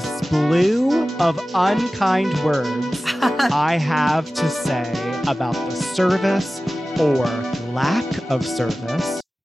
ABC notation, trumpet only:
X:1
M:4/4
L:1/16
Q:"Swing 16ths" 1/4=104
K:Em
V:1 name="Trumpet"
z2 F2 z4 B B z B2 z2 B- | B z B B z8 z2 d d | z2 G2 z4 B B A2 z4 | z2 d d z8 z d d z |]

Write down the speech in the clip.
splue of unkind words I have to say about the service or lack of service.